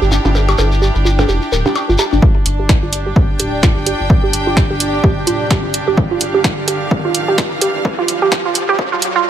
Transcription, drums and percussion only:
0.02 shekere
0.12 percussion blips, shekere
0.25 percussion blips, shekere
0.35 percussion blips, shekere
0.49 percussion blips, shekere
0.58 percussion blips, shekere
0.72 shekere
0.82 shekere
0.95 shekere
1.06 shekere
1.19 percussion blips, shekere
1.29 shekere
1.42 shekere
1.52 shekere
1.66 percussion blips, shekere
1.75 percussion blips, shekere
1.90 shekere
1.98 percussion blips, shekere
2.13 shekere
2.22 kick
2.46 closed hi-hat
2.69 kick, snare
2.93 closed hi-hat
3.16 kick
3.40 closed hi-hat
3.63 kick, snare
3.86 closed hi-hat
4.10 kick
4.33 closed hi-hat
4.57 kick, snare
4.80 closed hi-hat
5.04 kick
5.27 closed hi-hat
5.50 kick, snare
5.74 closed hi-hat
5.97 kick
6.21 closed hi-hat
6.44 kick, snare
6.68 closed hi-hat
6.91 kick
7.15 closed hi-hat
7.38 kick, snare
7.61 closed hi-hat
7.85 kick
8.08 closed hi-hat
8.32 kick, snare
8.55 closed hi-hat
8.79 kick
9.02 closed hi-hat

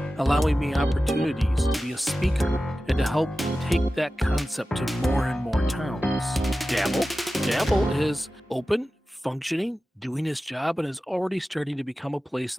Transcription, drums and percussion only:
0.26 kick
0.42 kick, closed hi-hat
0.75 kick
0.92 kick
1.08 closed hi-hat
1.41 kick
1.58 kick
1.74 snare, closed hi-hat
2.07 snare
2.24 kick
2.40 kick, closed hi-hat
2.89 kick
3.06 closed hi-hat
3.39 snare
3.72 kick, closed hi-hat
4.21 kick, cross-stick
4.38 snare, closed hi-hat
4.88 snare
5.04 kick, closed hi-hat
5.53 kick
5.70 closed hi-hat
6.36 kick, snare, closed hi-hat
6.44 snare
6.53 snare
6.61 snare
6.69 snare
6.77 snare
6.86 snare
6.94 snare
7.02 snare, closed hi-hat
7.10 snare
7.18 snare
7.27 snare
7.35 snare
7.43 snare
7.51 snare
7.60 snare
7.68 kick, clap

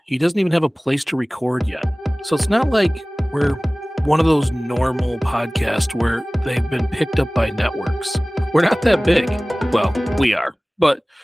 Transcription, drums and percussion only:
1.61 kick
1.83 kick
2.06 kick
2.40 kick
2.62 kick
2.85 kick
3.18 kick
3.41 kick
3.44 kick
3.47 kick
3.50 kick
3.64 kick
3.97 kick
4.20 kick
4.43 kick
4.76 kick
4.99 kick
5.22 kick
5.55 kick
5.78 kick
6.00 kick
6.34 kick
6.57 kick
6.79 kick
7.13 kick
7.36 kick
7.58 kick
7.87 kick
8.15 kick
8.37 kick
8.60 closed hi-hat
8.71 closed hi-hat
8.82 kick, closed hi-hat
8.94 cross-stick, closed hi-hat
9.05 kick, closed hi-hat
9.16 closed hi-hat
9.27 kick, closed hi-hat
9.39 closed hi-hat
9.50 closed hi-hat
9.61 kick, cross-stick, closed hi-hat
9.73 closed hi-hat
9.84 kick, closed hi-hat
9.95 closed hi-hat
10.06 kick, closed hi-hat
10.12 kick
10.18 kick, closed hi-hat

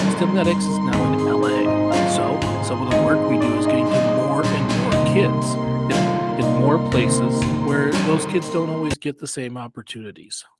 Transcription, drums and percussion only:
0.44 closed hi-hat
0.93 kick, closed hi-hat
1.18 closed hi-hat
1.43 closed hi-hat
1.92 snare, closed hi-hat
2.42 kick, closed hi-hat
2.91 kick, closed hi-hat
3.42 closed hi-hat
3.93 snare
4.43 snare
4.69 snare
4.92 kick, closed hi-hat
5.42 closed hi-hat
5.91 snare, closed hi-hat
6.41 closed hi-hat
6.92 kick, closed hi-hat
7.42 kick, closed hi-hat
7.68 closed hi-hat
7.92 snare, closed hi-hat
8.42 closed hi-hat
8.90 closed hi-hat

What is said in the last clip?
Stemnetics is now in LA. So some of the work we do is getting to more and more kids in in more places where those kids don't always get the same opportunities,